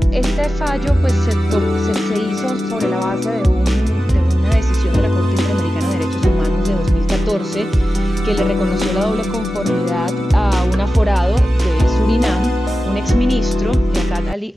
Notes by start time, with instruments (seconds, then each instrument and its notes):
Already playing: nylon-string guitar E3 F#4, tine electric piano G3 D4 E4 F#4 B4, ambient pad G3 F#5 D6 E6
0.02 808-style bass E1, kick, closed hi-hat
0.23 nylon-string guitar G3, snare, closed hi-hat
0.44 closed hi-hat
0.66 nylon-string guitar D4, closed hi-hat
0.87 808-style bass E2, kick, closed hi-hat
1.09 nylon-string guitar G3, closed hi-hat
1.31 closed hi-hat
1.50 tine electric piano G3 D4 E4 F#4, nylon-string guitar F#4, closed hi-hat
1.55 tine electric piano G4
1.62 tine electric piano A4
1.94 snare, closed hi-hat
2.16 closed hi-hat
2.37 nylon-string guitar D4, closed hi-hat
2.48 closed hi-hat
2.59 closed hi-hat
2.70 closed hi-hat
2.79 nylon-string guitar B2 D#4, tine electric piano A3 C4 D#4 F#4, ambient pad B4 A5 C6 D#6, closed hi-hat
2.84 tine electric piano B4
3.02 closed hi-hat
3.22 closed hi-hat
3.45 808-style bass B1, kick, closed hi-hat
3.66 nylon-string guitar A3, snare, closed hi-hat
3.87 808-style bass F#2, closed hi-hat
4.09 808-style bass D#2, nylon-string guitar C4, kick, closed hi-hat
4.31 closed hi-hat
4.52 808-style bass B1, nylon-string guitar A3, kick, closed hi-hat
4.74 closed hi-hat
4.93 808-style bass F#2, tine electric piano A3 C4 D#4 F#4, nylon-string guitar D#4, kick, closed hi-hat
4.98 tine electric piano B4
5.37 snare, closed hi-hat
5.58 closed hi-hat
5.81 nylon-string guitar C4, closed hi-hat, open hi-hat
5.91 closed hi-hat
6.02 closed hi-hat
6.13 closed hi-hat
6.21 808-style bass E1, nylon-string guitar E3 F#4, tine electric piano F#3 D4 E4 F#4, ambient pad G3 F#5 D6 E6, kick, closed hi-hat
6.26 tine electric piano G3 B4
6.45 closed hi-hat
6.65 closed hi-hat
6.88 808-style bass E1, kick, closed hi-hat
7.09 nylon-string guitar G3, snare, closed hi-hat
7.29 closed hi-hat
7.52 nylon-string guitar D4, closed hi-hat
7.73 808-style bass E1, kick, closed hi-hat
7.95 nylon-string guitar G3, closed hi-hat
8.17 closed hi-hat
8.36 tine electric piano F#3 D4 E4 F#4, nylon-string guitar F#4, closed hi-hat
8.41 tine electric piano G3 B4
8.80 snare, closed hi-hat
9.01 closed hi-hat
9.23 nylon-string guitar D4, closed hi-hat
9.34 closed hi-hat
9.45 closed hi-hat
9.56 closed hi-hat
9.64 nylon-string guitar B2 D#4, tine electric piano A3 C4 D#4 F#4, ambient pad B4 A5 C6 D#6, closed hi-hat
9.69 tine electric piano B4
9.87 closed hi-hat
10.08 closed hi-hat
10.30 808-style bass B1, kick, closed hi-hat
10.52 nylon-string guitar A3, snare, closed hi-hat
10.72 cross-stick, closed hi-hat
10.95 808-style bass B1, nylon-string guitar C4, kick, closed hi-hat
11.16 closed hi-hat
11.37 808-style bass B1, nylon-string guitar A3, kick, closed hi-hat
11.59 snare, closed hi-hat
11.79 808-style bass B1, tine electric piano A3 C4 D#4 F#4 A5, nylon-string guitar D#4, kick, closed hi-hat
11.84 tine electric piano B4
12.22 tine electric piano F#5, snare, closed hi-hat
12.44 closed hi-hat
12.66 nylon-string guitar C4, tine electric piano D#5, open hi-hat
13.07 808-style bass E1, nylon-string guitar E3 F#4, tine electric piano F#3 D4 E4 F#4, ambient pad G3 F#5 D6 E6, kick, closed hi-hat
13.12 tine electric piano G3 B4
13.30 closed hi-hat
13.51 closed hi-hat
13.73 808-style bass E1, kick, closed hi-hat
13.95 nylon-string guitar G3, snare, closed hi-hat
14.15 closed hi-hat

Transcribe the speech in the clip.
este fallo pues se, se, hizo sobre la base de, un, de una decisión de la Corte Interamericana de Derechos Humanos de 2014 que le reconoció la doble conformidad a un aforado de Surinam, un exministro, Liaquat Ali